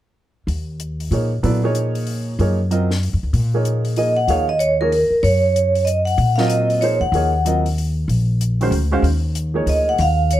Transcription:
0.47 D#2, open hi-hat
0.80 closed hi-hat
1.00 open hi-hat
1.11 A#2 F3 A#3 D#4 G#4 C#5, open hi-hat
1.43 A#2 F#3 B3 E4 A4 D5, open hi-hat
1.63 F3 A#3 D#4 G#4 C#5
1.75 closed hi-hat
1.95 open hi-hat
2.07 open hi-hat
2.39 F#2 F3 A#3 D#4 G#4 C#5, open hi-hat
2.71 F#3 C4 F4 A#4 D#5, closed hi-hat
2.91 snare
3.03 open hi-hat
3.13 F2
3.23 D2
3.33 A#2, open hi-hat
3.54 F3 A#3 D#4 G#4 C#5
3.65 closed hi-hat
3.85 open hi-hat
3.96 F3 A#3 D#4 G#4 D#5, open hi-hat
4.16 F#5
4.28 D#2 F3 A#3 D#4 G#4 C#5 F5, open hi-hat
4.49 D#5
4.59 C#5, closed hi-hat
4.81 F3 A#3 D#4 G#4 A#4 C#5
4.92 A#4, open hi-hat
5.10 muted upright bass stroke
5.23 F#2 C#5, open hi-hat
5.56 closed hi-hat
5.75 open hi-hat
5.85 D#5, closed hi-hat
6.05 F#5, open hi-hat
6.18 A#2, open hi-hat
6.36 F#3 C4 F4 F5, snare
6.40 A#4 D#5
6.48 D#5, closed hi-hat
6.70 open hi-hat
6.81 F3 A#3 D#4 G#4 C5 C#5, open hi-hat
7.01 E2 F#5
7.12 D#2 F3 A#3 D#4 G#4 C#5, open hi-hat
7.45 F#3 C4 F4 A#4 D#5, closed hi-hat
7.66 open hi-hat
7.78 open hi-hat
8.08 A#1, open hi-hat
8.41 closed hi-hat
8.61 D#3 G#3 C#4 F#4 C5, open hi-hat
8.71 D2, open hi-hat
8.92 G#3 C#4 F#4 C5 F5
9.02 D#2, open hi-hat
9.35 closed hi-hat
9.54 F3 A#3 D#4 G#4 C#5
9.66 D2 D#5, open hi-hat
9.89 F#5
9.98 D#2 F5, open hi-hat
10.31 C#5, closed hi-hat

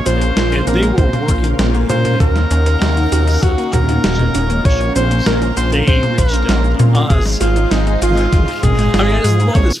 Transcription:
Already playing: A#3 C#4 A#4 F5 C6
0.06 A#1 F4 C5, closed hi-hat, shaker
0.21 C#4, closed hi-hat, shaker
0.37 A#1 F4, snare, closed hi-hat, shaker
0.52 C#4, closed hi-hat, shaker
0.67 A#1 C4 A#4, closed hi-hat, shaker
0.83 A#3, closed hi-hat, shaker
0.98 A#1 F4 C5, kick, closed hi-hat, shaker
1.13 C#4, closed hi-hat, mid tom, shaker
1.28 A#1 F4, kick, closed hi-hat, shaker
1.44 C#4, closed hi-hat, shaker
1.59 A#1 C4, snare, closed hi-hat, shaker
1.74 A#3, shaker
1.90 A#2 F4 C5, closed hi-hat, mid tom, shaker
2.05 C#4, closed hi-hat, mid tom, shaker
2.20 D#2 D#4 F#4 A#4 F#5, kick, closed hi-hat, shaker
2.36 D#4, snare, shaker
2.51 D#2 C#4, closed hi-hat, shaker
2.66 A#3, closed hi-hat, shaker
2.82 D#2 F#4, snare, closed hi-hat, shaker
2.97 D#4, closed hi-hat, shaker
3.12 D#2 F#4, closed hi-hat, shaker
3.27 D#4, closed hi-hat, shaker
3.43 D#2 C#4 F#4, kick, closed hi-hat, shaker
3.58 A#3, closed hi-hat, shaker
3.73 D#2 F#4 A#4, kick, closed hi-hat, mid tom, shaker
3.89 D#4, closed hi-hat, shaker
4.04 D#1 F#4, snare, closed hi-hat, shaker
4.19 D#4, mid tom, shaker
4.35 D#1 C#4, closed hi-hat, shaker
4.50 A#3, closed hi-hat, shaker
4.65 A#1 A#3 F4 A#4 C#5 F5 C6, kick, closed hi-hat, shaker
4.80 C#4, shaker
4.96 A#1 C4 C5, closed hi-hat, shaker
5.11 A#3, closed hi-hat, shaker
5.26 A#1 F4 A#4, snare, closed hi-hat, shaker
5.42 C#4, closed hi-hat, shaker
5.57 A#1 F4 C5, closed hi-hat, shaker
5.72 C#4, closed hi-hat, shaker
5.88 A#1 C4 C5, kick, closed hi-hat, shaker
6.03 A#3, closed hi-hat, mid tom, shaker
6.18 A#1 F4 A#4, kick, closed hi-hat, shaker
6.33 C#4, closed hi-hat, shaker
6.49 A#1 F4, snare, closed hi-hat, shaker
6.64 C#4, shaker
6.79 A#2 C4, closed hi-hat, mid tom, shaker
6.95 A#3, closed hi-hat, mid tom, shaker
7.10 G#1 G#3 F4 G#4 C5 D#5, kick, closed hi-hat, shaker
7.25 D#4, snare, shaker
7.41 G#1 F4, closed hi-hat, shaker
7.56 D#4, closed hi-hat, shaker
7.71 G#1 C4 D#4, snare, closed hi-hat, shaker
7.87 G#3, closed hi-hat, shaker
8.02 G#1 F4, closed hi-hat, shaker
8.17 D#4, closed hi-hat, shaker
8.33 G#1 F4, kick, closed hi-hat, shaker
8.48 D#4, closed hi-hat, shaker
8.63 G#1 C4 G#4, kick, closed hi-hat, mid tom, shaker
8.79 G#3, closed hi-hat, shaker
8.94 G#1 F4, snare, closed hi-hat, shaker
9.09 D#4, shaker
9.24 G#2 F4, closed hi-hat, shaker
9.40 D#4, closed hi-hat, shaker
9.55 A#1 A#3 C4 C#4 A#4 C#5 C6, kick, closed hi-hat, shaker

